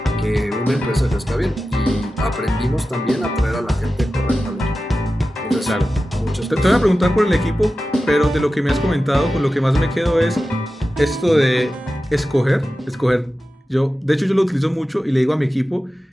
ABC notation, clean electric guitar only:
X:1
M:4/4
L:1/16
Q:1/4=99
K:Am
V:1 name="Clean electric guitar"
[CDGB] z2 [CDGc] z [CDGB] z4 z [CDGc] z2 [CDGB] [CDGc] | [CDGB] z2 [CDGc] z [CDGB] z4 z [CDGc] z2 [CDGB] [CDGc] | [CDGB] z2 [CDGc] z [CDGB] z4 z [CDGc] z2 [CDGB] [CDGc] | [CDGB] z2 [CDGc] z [CDGB] z3 [CDGc]2 z [CDGc]2 z2 |
[CDGB] z2 [CDGc] z [CDGB] z4 z [CDGc] [CDGB] z [CDGB] z | [CDGB] z2 [CDGc] z [CDGB] z4 z [CDGc] z2 [CDGB] [CDGc] |]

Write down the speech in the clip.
que una empresa crezca bien y aprendimos también a traer a la gente correcta al equipo. Entonces, Claro. muchas Te, te voy a preguntar por el equipo, pero de lo que me has comentado, con lo que más me quedo es esto de escoger, escoger. Yo, de hecho, yo lo utilizo mucho y le digo a mi equipo,